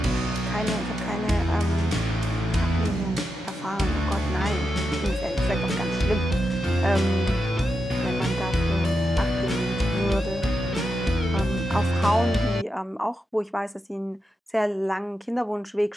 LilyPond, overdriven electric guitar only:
\new Staff \with { instrumentName = "Overdriven electric guitar" } { \clef bass \time 4/4 \key b \minor \tempo 4 = 95 <b, fis b>2 <e b e'>4 <a, e a>4 | <e b e'>8 <b, fis>8 r4 <d a d'>2 | r8 <b, fis b>4 <e b e'>8 <b, fis>8 <f c' f'>4 <a e' a'>8 | <b, fis>8 <b, fis b>8 <b, fis>8 <e b e'>4 <b, fis b>4 <a, e a>8 |
r8 <b, fis b>4 <e b e'>8 <b, fis>8 <f c' f'>4 <a e' a'>8 | }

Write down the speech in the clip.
keine, ich habe keine ähm, Ablehnung erfahren. Oh Gott, nein. Ich finde es ehrlich gesagt auch ganz schlimm. Wenn man dafür abgelehnt würde. Ähm, auch Frauen, die ähm, auch, wo ich weiß, dass sie einen sehr langen Kinderwunschweg